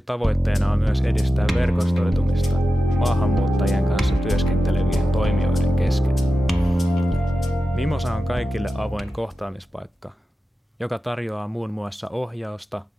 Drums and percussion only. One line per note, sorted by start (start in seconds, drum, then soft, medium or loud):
0.56 cabasa medium
1.18 cabasa medium
1.49 finger snap medium
1.49 kick loud
1.81 cabasa medium
2.44 cabasa medium
3.06 cabasa medium
3.67 cabasa medium
3.99 finger snap medium
3.99 kick loud
4.30 cabasa medium
4.93 cabasa medium
5.56 cabasa medium
6.17 cabasa medium
6.49 finger snap medium
6.49 kick loud
6.80 cabasa medium
7.43 cabasa medium
8.05 cabasa medium
8.68 cabasa medium
8.99 finger snap medium
8.99 kick loud
9.30 cabasa medium
9.93 cabasa medium